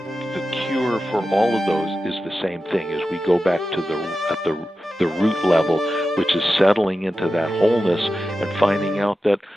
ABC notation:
X:1
M:2/4
L:1/16
Q:1/4=106
K:none
V:1 name="Erhu"
c8 | g6 z2 | z2 A6 | G2 G2 d3 z |
z3/2 d/2 c2 d4 | d3 c d3 z | z2 A6 | G2 c2 d3 z |]
V:2 name="Xiao"
c6- c3/2 a/2 | g6 z2 | z2 A6 | G2 G2 d3 z |
z2 c3/2 f/2 d4 | d3 c d3 z | z2 A4 A2 | G2 c2 d3 z |]
V:3 name="Hammered dulcimer" clef=bass
[C,G,CD]2 G,2 C2 D2 | G,2 D2 G4- | G4 z4 | G,8- |
G,4 D,4- | D,8 | z2 A,,2 F,2 A,2 | G,8 |]
V:4 name="Cello" clef=bass
C,8 | G,6 z2 | z8 | z8 |
z8 | z8 | z2 A,,6 | G,,4 D,3 z |]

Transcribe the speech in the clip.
the cure for all of those is the same thing as we go back to the at the the root level which is settling into that wholeness and finding out that